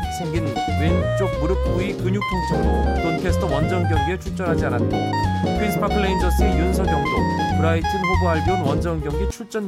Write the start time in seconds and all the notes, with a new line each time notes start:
0.02 D#2 F#5, ride
0.23 A#4, snare
0.34 G#2 C#5, hi-hat pedal
0.46 snare
0.56 F#5, muted upright bass stroke, snare
0.68 F2 F5, snare
0.86 F3 A#3 D#4 G#4 C5 C#5, kick, crash
1.00 A#1 D#5
1.23 C#5
1.32 C2, hi-hat pedal, ride
1.36 C5
1.53 C5, ride
1.64 G#1 C3 G3 F4 A#4 C#5, ride
1.77 snare
1.86 muted upright bass stroke, snare
1.98 A#1, ride
2.19 C6, muted upright bass stroke
2.31 C2 A#5, ride
2.42 snare
2.51 F3 A#3 D#4 G#4 C5 G5, snare
2.63 C#2 G#5, hi-hat pedal, ride
2.83 C3 G3 F4 A#4 C#5 G5, kick, ride
2.95 D#2 F5, ride
3.17 G#4, snare
3.28 F2 C5, hi-hat pedal, ride
3.40 D#2, snare
3.49 A#1 D#5, snare, ride
3.61 G2 F3 A#3 D#4 G#4 C5 F5
3.84 G5
3.93 D#2 G#5, ride
4.26 F2, hi-hat pedal, ride
4.46 D#3 G#3 C#4 G4 A#4, ride
4.58 G2, hi-hat pedal, ride
4.79 D#3 G#3 C#4 F#4 C5, ride
4.90 G#2 F#5, ride
5.13 A#5
5.23 F#2 G#5, hi-hat pedal, ride
5.34 snare
5.43 F3 A#3 D#4 G#4 C#5 F#5, snare, ride
5.55 D#2 F5, ride
5.75 F3 A#3 D#4 G#4 C#5
5.87 C#2 F#5, ride
6.09 A#5
6.19 C2 G#5, snare, hi-hat pedal, ride
6.38 F#3 C4 F4 A#4 D#5 F#5, kick, ride
6.52 C#2 F5, hi-hat pedal, ride
6.72 F3 A#3 D#4 G#4 C#5, ride
6.84 D#2 G#5, ride
7.04 C6, muted upright bass stroke, snare
7.16 F2 D#3 G#3 C#4 F#4 C5 A#5, hi-hat pedal, ride
7.28 snare
7.37 G#5, snare, ride
7.49 F#2 F#5, ride
7.81 D#2 G#5, ride
8.04 C6
8.13 F2 A#5, hi-hat pedal, ride
8.34 G#5, snare, ride
8.45 G#2 F#5, ride
8.65 F3 A#3 D#4 G#4 C5, snare, ride
8.77 D#2, ride
8.98 G#4, kick
9.09 C2 A#4, hi-hat pedal, ride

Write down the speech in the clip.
생긴 왼쪽 무릎 부위 근육 통증으로 돈캐스터 원정 경기에 출전하지 않았고 퀸스파크 레인저스의 윤석영도 브라이튼 호브 알비온 원정 경기 출전